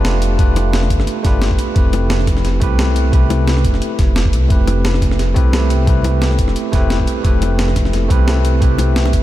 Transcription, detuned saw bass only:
0.00 0.92 F1 medium
0.90 1.06 G1 medium
1.25 1.58 G1 medium
1.76 2.26 F1 loud
2.27 2.43 F1 medium
2.45 2.60 F1 medium
2.62 3.66 C2 medium
3.64 3.80 F1 medium
3.99 4.35 F1 medium
4.33 4.49 C2 medium
4.50 5.01 F1 loud
5.02 5.17 F1 loud
5.19 5.35 F1 medium
5.36 6.40 C2 medium
6.39 6.55 F1 medium
6.73 7.06 F1 medium
7.25 7.75 F1 loud
7.76 7.92 F1 loud
7.93 8.09 F1 medium
8.10 9.15 C2 medium
9.13 9.23 F1 loud

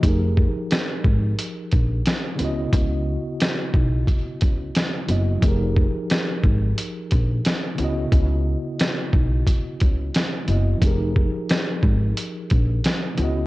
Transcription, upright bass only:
0.03 0.45 F1 loud
1.04 1.31 G#1 medium
1.73 1.99 A#1 medium
2.39 2.66 C#2 medium
2.73 3.15 C#2 loud
3.74 4.01 B1 medium
4.42 4.69 C#2 medium
5.09 5.36 F#1 medium
5.42 5.84 F1 loud
6.44 6.71 G#1 medium
7.12 7.39 A#1 medium
7.78 8.05 C#2 loud
8.12 8.54 C#2 loud
9.13 9.40 B1 medium
9.82 10.08 C#2 medium
10.48 10.75 F#1 medium
10.82 11.24 F1 loud
11.83 12.10 G#1 medium
12.51 12.78 A#1 medium
13.18 13.45 C#2 loud

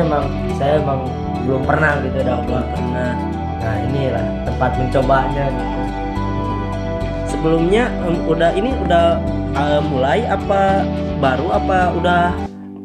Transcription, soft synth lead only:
0.00 0.46 E5 loud
0.50 1.08 G5 loud
1.07 1.50 F#5 loud
1.49 1.65 E5 medium
1.64 2.22 D5 loud
2.20 2.76 F#5 loud
2.76 3.35 A5 loud
3.33 3.78 G5 loud
3.76 3.91 F#5 medium
3.90 4.47 E5 loud
4.46 5.04 F#5 loud
5.03 5.61 A5 loud
5.59 5.69 G5 loud
5.67 5.74 A5 medium
5.73 6.15 G5 loud
6.15 6.74 B5 loud
6.73 7.30 E5 loud
7.29 7.57 G5 loud
7.57 7.86 F#5 loud
7.85 8.15 E5 medium
8.13 8.43 D5 loud
8.42 9.00 G5 loud
8.98 9.55 E5 loud
9.56 10.14 G5 loud
10.12 10.55 F#5 loud
10.54 10.70 E5 medium
10.69 11.27 D5 loud
11.26 11.80 F#5 loud
11.81 12.40 A5 loud
12.38 12.46 G5 loud

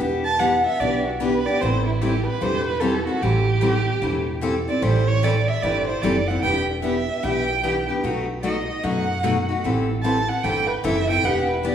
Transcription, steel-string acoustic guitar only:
0.00 0.22 E3 medium
0.00 0.22 B3 medium
0.00 0.22 D4 medium
0.00 0.22 G4 medium
0.40 0.51 E3 medium
0.40 0.51 B3 medium
0.40 0.52 D4 medium
0.40 0.52 G4 loud
0.81 1.02 E3 medium
0.81 1.02 B3 medium
0.81 1.03 D4 medium
0.81 1.03 G4 medium
1.20 1.32 E3 medium
1.20 1.32 B3 medium
1.20 1.32 D4 medium
1.20 1.33 G4 medium
1.47 1.61 B3 soft
1.47 1.61 D4 medium
1.47 1.60 G4 medium
1.62 1.83 E3 medium
1.62 1.83 G3 medium
1.62 1.83 C4 medium
1.62 1.83 E4 medium
1.62 1.83 A4 medium
2.01 2.13 E3 medium
2.01 2.13 G3 medium
2.01 2.13 C4 medium
2.01 2.13 E4 medium
2.01 2.13 A4 medium
2.41 2.63 E3 medium
2.41 2.63 G3 medium
2.41 2.63 C4 medium
2.41 2.63 E4 medium
2.41 2.63 A4 medium
2.81 2.92 E3 medium
2.81 2.93 G3 loud
2.81 2.93 C4 medium
2.81 2.93 E4 medium
2.81 2.93 A4 medium
3.07 3.22 C4 soft
3.07 3.21 E4 soft
3.07 3.21 A4 medium
3.22 3.44 E3 medium
3.22 3.44 G3 medium
3.22 3.44 C4 medium
3.22 3.44 E4 medium
3.22 3.44 A4 medium
3.61 3.73 E3 medium
3.61 3.73 G3 medium
3.61 3.73 C4 medium
3.61 3.73 E4 medium
3.61 3.73 A4 medium
4.02 4.24 E3 medium
4.02 4.24 G3 medium
4.02 4.24 C4 medium
4.02 4.24 E4 medium
4.02 4.24 A4 medium
4.41 4.53 E3 medium
4.41 4.54 G3 medium
4.41 4.54 C4 medium
4.41 4.54 E4 medium
4.41 4.54 A4 loud
4.68 4.81 C4 soft
4.68 4.82 E4 medium
4.68 4.82 A4 medium
4.82 5.04 E3 medium
4.82 5.04 G3 medium
4.82 5.04 C4 medium
4.82 5.04 E4 medium
4.82 5.05 A4 medium
5.23 5.34 E3 medium
5.23 5.34 G3 medium
5.23 5.34 C4 medium
5.23 5.35 E4 medium
5.23 5.35 A4 loud
5.63 5.85 E3 medium
5.63 5.85 G3 medium
5.63 5.85 C4 medium
5.63 5.85 E4 medium
5.63 5.85 A4 medium
6.03 6.14 E3 medium
6.03 6.15 G3 medium
6.03 6.15 C4 medium
6.03 6.15 E4 medium
6.03 6.15 A4 medium
6.29 6.43 C4 soft
6.29 6.43 E4 medium
6.29 6.43 A4 medium
6.43 6.65 E3 medium
6.43 6.65 B3 medium
6.43 6.65 D4 medium
6.43 6.65 G4 medium
6.82 6.94 E3 medium
6.82 6.95 B3 medium
6.82 6.95 D4 medium
6.82 6.95 G4 medium
7.23 7.45 E3 medium
7.23 7.45 B3 medium
7.23 7.45 D4 medium
7.23 7.45 G4 medium
7.63 7.75 E3 medium
7.63 7.75 B3 medium
7.63 7.75 D4 loud
7.63 7.76 G4 medium
7.89 8.04 B3 soft
7.89 8.03 D4 medium
7.89 8.03 G4 medium
8.03 8.25 B2 medium
8.03 8.25 F#3 medium
8.03 8.26 A3 medium
8.03 8.26 D#4 medium
8.03 8.26 F#4 medium
8.43 8.55 B2 medium
8.43 8.55 F#3 medium
8.43 8.55 A3 medium
8.43 8.55 D#4 medium
8.43 8.56 F#4 loud
8.83 9.05 B2 medium
8.83 9.05 F#3 medium
8.83 9.06 A3 medium
8.83 9.06 D#4 medium
8.83 9.06 F#4 medium
9.23 9.35 B2 medium
9.23 9.35 F#3 medium
9.23 9.36 A3 medium
9.23 9.36 D#4 loud
9.23 9.36 F#4 loud
9.49 9.64 A3 soft
9.49 9.64 D#4 soft
9.49 9.63 F#4 medium
9.64 9.86 E3 medium
9.64 9.86 G3 medium
9.64 9.86 C4 medium
9.64 9.86 E4 medium
9.64 9.86 A4 medium
10.03 10.15 E3 medium
10.03 10.16 G3 medium
10.03 10.16 C4 medium
10.03 10.16 E4 medium
10.03 10.16 A4 medium
10.44 10.66 E3 medium
10.44 10.66 G3 medium
10.44 10.66 C4 medium
10.44 10.66 E4 medium
10.44 10.66 A4 medium
10.84 10.96 E3 medium
10.84 10.96 G3 medium
10.84 10.96 C4 medium
10.84 10.96 E4 medium
10.84 10.96 A4 loud
11.10 11.23 C4 soft
11.10 11.24 E4 medium
11.10 11.24 A4 medium
11.23 11.46 E3 medium
11.23 11.46 B3 medium
11.23 11.46 D4 medium
11.23 11.46 G4 medium
11.63 11.74 E3 medium
11.63 11.74 B3 medium
11.63 11.74 D4 medium
11.63 11.74 G4 medium

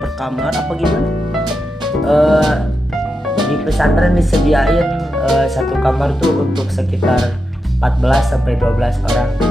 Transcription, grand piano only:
0.00 0.48 D5 medium
0.38 0.52 E5 medium
0.54 1.29 F#5 medium
0.83 1.43 E3 medium
0.83 1.43 A3 medium
0.83 1.44 D4 medium
0.83 1.44 F#4 medium
1.34 1.48 E5 medium
1.50 1.80 D5 medium
1.82 2.39 C#5 medium
1.93 2.23 G3 medium
1.93 2.24 A#3 soft
1.93 2.24 C#4 soft
1.93 2.24 E4 medium
2.26 2.67 G#3 medium
2.26 2.68 B3 soft
2.26 2.68 D4 soft
2.26 2.68 F4 medium
2.93 3.23 F5 medium
3.25 3.38 C#5 medium
3.37 3.83 G#3 medium
3.37 3.84 B3 soft
3.37 3.85 D4 medium
3.37 3.84 F4 medium
3.37 3.58 D5 medium
3.84 4.14 D#3 medium
3.84 4.14 G#3 medium
3.84 4.14 C#4 medium
3.84 4.14 F4 medium
4.33 4.62 D#3 medium
4.33 4.62 G#3 medium
4.33 4.62 C#4 medium
4.33 4.62 F4 medium
4.67 4.80 E5 medium
4.81 5.12 F5 medium
5.13 5.27 C#5 medium
5.29 5.60 A#4 medium
5.60 5.74 F#4 medium
5.75 6.66 G4 medium
6.22 6.51 C#3 medium
6.22 6.52 F#3 medium
6.22 6.52 B3 medium
6.22 6.52 E4 medium
7.03 7.16 E3 medium
7.03 7.16 A3 medium
7.03 7.16 D4 medium
7.03 7.16 F#4 medium
8.13 8.57 D5 medium
8.62 9.05 B4 medium
9.10 9.50 C#5 medium
9.40 9.50 F3 medium
9.40 9.50 A#3 medium
9.40 9.50 D#4 medium
9.40 9.50 G#4 medium

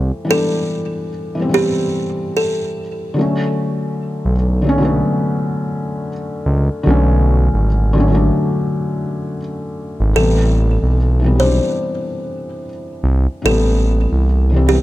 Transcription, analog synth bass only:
0.00 0.12 C2 medium
4.25 5.03 B1 medium
6.45 6.69 C#2 loud
6.87 7.49 B1 loud
7.53 8.31 G#1 medium
10.00 10.14 G#1 medium
10.15 10.78 A1 loud
10.82 11.60 B1 medium
13.03 13.27 C2 loud
13.45 14.07 A1 loud
14.12 14.82 C2 medium

